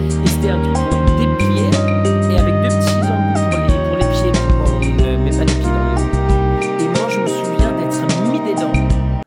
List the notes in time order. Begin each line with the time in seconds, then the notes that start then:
Already playing: D#2 D#3 F3 G3 A#3 C#4 D#4
0.10 G4, cabasa
0.26 snare, cabasa
0.42 C#4 A#4, cabasa
0.75 G4 C5 G5, cabasa
0.91 D#2, cabasa
1.07 F3, kick, cabasa
1.40 G2, cabasa, claves
1.57 cabasa
1.72 C#4 C#5 D#5, snare, cabasa
1.88 claves
2.05 G4, cabasa
2.22 cabasa
2.38 D#3 D#5, kick, cabasa
2.70 G4, cabasa
2.87 snare, cabasa
3.03 C#4 G5, cabasa
3.35 G4 D#5 G5, cabasa
3.52 D#2, cabasa, claves
3.68 F3 C#5, kick, cabasa
4.01 A#1 G5, cabasa
4.18 cabasa
4.33 C#4 C5, snare, cabasa
4.50 kick
4.65 G4, kick, cabasa
4.82 cabasa, claves
4.98 C2 C3 G3 A#3 G4, kick, cabasa
5.31 D#4, cabasa
5.48 snare, cabasa
5.63 A#3 F4, cabasa
5.96 D#4 G4 G5, cabasa
6.13 C2, cabasa
6.29 G3, kick, cabasa
6.61 G4, cabasa, claves
6.79 cabasa
6.94 A#3 A#4 C5, snare, cabasa
7.11 claves
7.26 D#4 G4, cabasa
7.44 cabasa
7.59 C3 C4, kick, cabasa
7.92 D#4, cabasa
8.09 snare, cabasa
8.24 A#3, cabasa
8.57 D#4 G5, cabasa
8.74 C2, cabasa, claves
8.90 G3, kick, cabasa